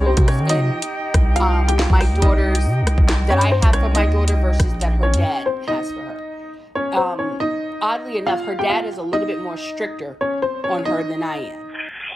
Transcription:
0.00 0.15 C2 loud
0.00 5.63 D#4 medium
0.00 5.63 G4 medium
0.00 2.19 D#5 medium
0.00 5.63 G5 medium
0.06 0.23 C4 medium
0.06 0.23 C5 medium
0.17 0.40 C3 loud
0.17 kick loud
0.17 closed hi-hat medium
0.28 0.45 C#4 medium
0.28 0.44 C#5 medium
0.28 cross-stick medium
0.28 closed hi-hat medium
0.39 0.56 D#3 loud
0.49 1.32 D#4 medium
0.49 1.32 D#5 loud
0.49 closed hi-hat medium
0.55 0.70 C3 loud
0.82 closed hi-hat medium
1.14 1.87 C2 loud
1.14 kick loud
1.14 cross-stick loud
1.14 closed hi-hat medium
1.36 1.67 F4 medium
1.36 1.66 F5 medium
1.36 closed hi-hat medium
1.68 1.77 G4 medium
1.68 1.76 G5 medium
1.68 closed hi-hat medium
1.79 1.96 F4 medium
1.79 1.95 F5 medium
1.79 snare loud
1.79 clap loud
1.90 2.13 C2 loud
1.90 kick loud
2.01 cross-stick medium
2.01 open hi-hat medium
2.11 2.22 D#2 loud
2.22 2.67 C2 loud
2.22 3.05 D#4 medium
2.22 5.64 D#5 medium
2.22 3.05 D#5 loud
2.22 kick loud
2.22 closed hi-hat medium
2.55 closed hi-hat medium
2.65 2.83 C3 loud
2.82 2.97 C2 loud
2.87 cross-stick loud
2.87 closed hi-hat medium
2.98 3.32 C2 loud
2.98 kick loud
3.08 snare loud
3.08 clap medium
3.08 closed hi-hat medium
3.30 3.61 G2 loud
3.30 3.47 C#4 medium
3.30 3.46 C#5 medium
3.41 closed hi-hat medium
3.52 3.68 C4 medium
3.52 3.68 C5 medium
3.62 4.07 C2 loud
3.62 kick medium
3.62 closed hi-hat medium
3.73 3.90 C#4 medium
3.73 3.89 C#5 medium
3.73 cross-stick loud
3.73 closed hi-hat medium
3.95 4.99 D#4 medium
3.95 4.99 D#5 loud
3.95 closed hi-hat medium
4.06 4.34 D#2 loud
4.28 closed hi-hat medium
4.33 4.58 C2 loud
4.60 5.15 A#1 loud
4.60 kick loud
4.60 cross-stick loud
4.60 closed hi-hat medium
4.81 closed hi-hat medium
5.03 5.44 C#4 medium
5.03 5.43 C#5 medium
5.14 5.24 G2 loud
5.14 closed hi-hat medium
5.46 5.63 C4 medium
5.46 5.62 C5 medium
5.68 6.50 D#4 medium
5.68 6.50 D#5 loud
6.75 6.92 C#4 medium
6.75 6.92 C#5 medium
6.97 7.14 C4 medium
6.97 7.13 C5 medium
7.19 7.35 C#4 medium
7.19 7.35 C#5 medium
7.40 8.23 D#4 medium
7.40 8.23 D#5 loud
8.27 8.57 F4 medium
8.27 8.57 F5 medium
8.59 8.67 G4 medium
8.59 8.67 G5 medium
8.70 8.86 F4 medium
8.70 8.86 F5 medium
9.13 9.96 D#4 medium
9.13 9.95 D#5 loud
10.21 10.38 C#4 medium
10.21 10.37 C#5 medium
10.42 10.59 C4 medium
10.42 10.59 C5 medium
10.64 10.81 C#4 medium
10.64 10.80 C#5 medium
10.85 11.89 D#4 medium
10.85 11.89 D#5 loud

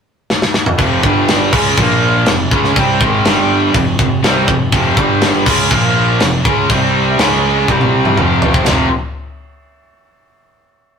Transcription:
0.30 snare medium
0.42 snare medium
0.54 snare medium
0.66 mid tom loud
0.78 1.01 F1 medium
0.78 1.02 F2 medium
0.78 1.03 C3 loud
0.78 1.03 F3 loud
0.78 kick loud
0.78 crash medium
1.03 1.49 G1 medium
1.03 1.52 G2 medium
1.03 1.52 D3 medium
1.03 1.52 G3 medium
1.03 kick loud
1.28 snare loud
1.28 crash medium
1.52 1.76 C#2 loud
1.52 1.76 C#3 medium
1.52 1.77 G#3 medium
1.52 1.77 C#4 medium
1.52 kick loud
1.52 crash loud
1.77 2.23 A#1 loud
1.77 2.26 A#2 medium
1.77 2.26 F3 loud
1.77 2.27 A#3 loud
1.77 kick loud
1.77 crash medium
2.26 2.50 F1 medium
2.26 2.46 F2 medium
2.26 2.47 C3 medium
2.26 snare loud
2.26 crash medium
2.51 2.74 C#2 medium
2.51 2.75 C#3 medium
2.51 2.75 G#3 loud
2.51 2.76 C#4 loud
2.51 kick loud
2.64 snare soft
2.76 2.99 C2 medium
2.76 3.00 C3 medium
2.76 3.00 G3 loud
2.76 3.01 C4 loud
2.76 kick loud
2.76 crash medium
3.01 3.24 G#1 loud
3.01 3.25 G#2 medium
3.01 3.25 D#3 loud
3.01 3.25 G#3 loud
3.01 kick loud
3.25 3.71 G1 medium
3.25 3.74 G2 medium
3.25 3.74 D3 medium
3.25 3.74 G3 loud
3.25 snare loud
3.25 crash medium
3.74 3.97 F1 medium
3.74 3.94 F2 medium
3.74 3.94 C3 medium
3.74 kick medium
3.74 crash medium
3.99 4.22 F1 medium
3.99 4.19 F2 medium
3.99 4.19 C3 medium
3.99 kick loud
4.23 4.46 C2 loud
4.23 4.47 C3 loud
4.23 4.48 G3 loud
4.23 4.48 C4 loud
4.23 snare loud
4.23 crash medium
4.48 4.71 F1 medium
4.48 4.68 F2 medium
4.48 4.68 C3 medium
4.48 kick loud
4.72 4.96 F1 medium
4.72 4.97 F2 medium
4.72 4.97 C3 loud
4.72 4.98 F3 loud
4.72 kick loud
4.72 crash medium
4.97 5.43 G1 medium
4.97 5.46 G2 medium
4.97 5.45 D3 medium
4.97 5.46 G3 loud
4.97 kick loud
5.21 snare loud
5.21 crash medium
5.46 5.69 C#2 medium
5.46 5.70 C#3 medium
5.46 5.71 G#3 medium
5.46 5.71 C#4 loud
5.46 kick loud
5.46 crash loud
5.70 6.17 A#1 loud
5.70 6.19 A#2 loud
5.70 6.20 F3 loud
5.70 6.20 A#3 loud
5.70 kick loud
5.70 crash medium
6.20 6.44 F1 medium
6.20 6.40 F2 medium
6.20 6.40 C3 medium
6.20 snare loud
6.20 crash medium
6.44 6.68 C#2 loud
6.44 6.69 C#3 medium
6.44 6.69 G#3 medium
6.44 6.69 C#4 loud
6.44 kick loud
6.70 7.15 C2 loud
6.70 7.18 C3 loud
6.70 7.19 G3 loud
6.70 7.19 C4 loud
6.70 kick loud
6.70 crash medium
7.19 7.65 C#2 medium
7.19 7.67 C#3 loud
7.19 7.68 G#3 loud
7.19 7.68 C#4 loud
7.19 snare loud
7.19 crash medium
7.68 8.14 C2 medium
7.68 8.17 C3 loud
7.68 8.17 G3 loud
7.68 8.17 C4 loud
7.68 kick medium
7.81 high tom medium
8.05 mid tom medium
8.17 8.63 F1 loud
8.17 8.66 F2 loud
8.17 8.66 C3 medium
8.17 8.66 F3 loud
8.17 mid tom medium
8.42 floor tom loud
8.54 kick medium
8.66 8.89 F1 medium
8.66 8.86 F2 medium
8.66 8.87 C3 loud
8.66 8.87 F3 loud
8.66 snare medium
8.66 floor tom loud
8.66 ride bell medium

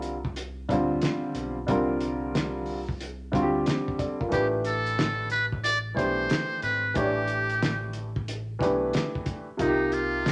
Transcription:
0.00 0.65 C2 loud
0.00 0.13 D3 medium
0.00 0.14 G3 medium
0.00 0.14 C4 medium
0.00 0.15 F4 medium
0.00 0.15 A#4 medium
0.00 closed hi-hat medium
0.25 kick medium
0.36 closed hi-hat medium
0.69 0.99 D2 medium
0.69 1.54 D3 medium
0.69 1.54 G3 medium
0.69 1.54 C4 medium
0.69 1.55 F4 medium
0.69 kick medium
0.69 closed hi-hat medium
0.73 1.56 C5 medium
1.02 snare loud
1.02 closed hi-hat medium
1.35 1.65 B1 medium
1.35 closed hi-hat medium
1.67 3.29 C2 medium
1.67 2.77 D3 medium
1.67 2.77 G3 medium
1.67 2.78 C4 medium
1.67 2.78 F4 medium
1.67 kick loud
1.67 closed hi-hat medium
1.71 2.79 A#4 medium
2.01 closed hi-hat medium
2.35 snare loud
2.35 closed hi-hat medium
2.66 open hi-hat soft
2.89 kick medium
3.01 closed hi-hat medium
3.32 3.63 D2 medium
3.32 4.17 D3 medium
3.32 4.17 G3 medium
3.32 4.18 C4 medium
3.32 3.67 F4 medium
3.32 3.43 F#4 medium
3.32 kick medium
3.32 closed hi-hat medium
3.42 3.65 G4 medium
3.66 3.98 G4 medium
3.66 3.97 C5 medium
3.66 snare loud
3.66 closed hi-hat medium
3.88 kick medium
3.99 4.20 A4 medium
3.99 4.19 D5 medium
3.99 kick medium
3.99 closed hi-hat medium
4.20 4.52 F4 soft
4.20 4.52 A#4 medium
4.20 kick medium
4.29 5.93 A1 medium
4.29 5.40 E3 medium
4.29 5.41 A3 medium
4.29 5.41 D4 medium
4.29 5.42 G4 medium
4.29 kick loud
4.29 closed hi-hat medium
4.33 4.48 G4 medium
4.33 5.42 B4 medium
4.64 5.27 A4 medium
4.64 closed hi-hat medium
4.86 closed hi-hat soft
4.99 snare loud
4.99 closed hi-hat medium
5.30 5.46 B4 medium
5.30 closed hi-hat medium
5.52 kick medium
5.64 5.79 D5 loud
5.64 closed hi-hat medium
5.94 6.27 B1 medium
5.94 6.80 E3 medium
5.94 6.81 A3 medium
5.94 6.81 D4 medium
5.94 6.82 G4 medium
5.94 6.59 C5 medium
5.94 6.82 C5 medium
5.94 kick medium
5.99 closed hi-hat medium
6.30 snare loud
6.30 closed hi-hat medium
6.62 6.93 G#1 medium
6.62 6.98 B4 medium
6.62 closed hi-hat medium
6.94 8.57 A1 medium
6.94 8.04 E3 medium
6.94 8.05 A3 medium
6.94 8.05 D4 medium
6.94 7.95 G4 medium
6.94 8.06 G4 medium
6.94 7.05 C#5 medium
6.94 kick loud
6.94 closed hi-hat medium
7.04 8.10 D5 medium
7.28 closed hi-hat medium
7.50 closed hi-hat soft
7.63 snare loud
7.63 closed hi-hat medium
7.93 closed hi-hat medium
8.16 kick medium
8.28 closed hi-hat medium
8.59 8.91 B1 medium
8.59 9.44 E3 medium
8.59 9.45 A3 medium
8.59 9.46 D4 medium
8.59 9.46 G4 medium
8.59 kick medium
8.59 closed hi-hat medium
8.63 9.46 B4 medium
8.93 snare loud
8.93 closed hi-hat medium
9.15 kick medium
9.26 kick medium
9.26 closed hi-hat medium
9.57 10.31 C2 loud
9.57 10.31 C3 medium
9.57 10.31 F3 medium
9.57 10.31 A#3 medium
9.57 9.95 D#4 medium
9.57 10.31 D#4 medium
9.57 kick loud
9.57 closed hi-hat medium
9.61 9.69 F4 medium
9.68 10.31 G4 medium
9.92 10.31 F4 medium
9.92 closed hi-hat medium
10.26 snare loud
10.26 closed hi-hat medium

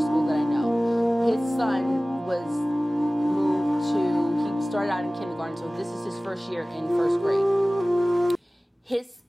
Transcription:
0.00 8.35 A#2 medium
0.00 8.35 F3 medium
0.00 0.64 D4 medium
0.63 1.33 A#3 medium
1.31 2.16 C4 medium
2.42 5.24 D4 medium
6.87 7.19 F4 medium
7.21 7.82 G4 loud
7.81 8.35 F4 loud

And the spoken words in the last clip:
school that I know. His son was moved to he started out in kindergarten, so this is his first year in first grade. His